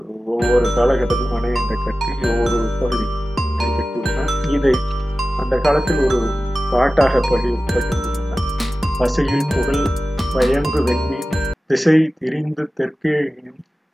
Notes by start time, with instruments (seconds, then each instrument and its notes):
0.39 808-style bass G1, grand piano G3 D4, synth bell G6
0.44 grand piano A#4
0.65 synth bell E6
1.10 808-style bass G1, synth bell D6
1.56 synth bell C6
2.01 synth bell A#5
2.21 808-style bass G1, grand piano G3 D4, synth bell G6
2.26 grand piano A#4
2.46 808-style bass G1, synth bell E6
2.92 synth bell D6
3.37 808-style bass D2, synth bell C6
3.59 grand piano G3 D4 A#4, synth bell A#5
4.03 808-style bass G1, grand piano G3 D4, synth bell G6
4.08 grand piano A#4
4.28 synth bell E6
4.74 808-style bass G1, synth bell D6
5.19 synth bell C6
5.65 synth bell A#5
5.85 808-style bass G1, grand piano G3 D4, synth bell G6
5.89 grand piano G4
6.10 808-style bass G1, synth bell E6
6.55 synth bell D6
7.01 808-style bass G1, synth bell C6
7.24 synth bell A#5
7.46 808-style bass A#1
7.67 808-style bass G1, grand piano G3 D4, synth bell G6, kick, closed hi-hat
7.71 grand piano A#4
7.81 closed hi-hat
7.92 808-style bass A#1, synth bell E6, kick, closed hi-hat
8.04 closed hi-hat
8.15 closed hi-hat
8.37 808-style bass G1, synth bell D6, kick, closed hi-hat
8.49 closed hi-hat
8.60 snare, clap, closed hi-hat
8.72 closed hi-hat
8.83 808-style bass G1, synth bell C6, kick, closed hi-hat
8.95 closed hi-hat
9.05 closed hi-hat
9.28 808-style bass D3, synth bell A#5
9.40 closed hi-hat
9.48 808-style bass G1, grand piano G3 D4, synth bell G6, kick, closed hi-hat
9.53 grand piano A#4
9.63 closed hi-hat
9.74 808-style bass G1, synth bell E6, closed hi-hat
9.86 808-style bass G1, kick, closed hi-hat
9.96 closed hi-hat
10.19 808-style bass G1, synth bell D6, kick, snare, clap, closed hi-hat
10.31 closed hi-hat
10.42 snare, clap, closed hi-hat
10.54 closed hi-hat
10.65 808-style bass D2, synth bell C6, kick, closed hi-hat
10.77 closed hi-hat
10.86 grand piano G3 D4 A#4, synth bell A#5, closed hi-hat
11.22 closed hi-hat
11.30 808-style bass G1, grand piano G3 D4, synth bell G6, kick, closed hi-hat
11.35 grand piano A#4
11.45 closed hi-hat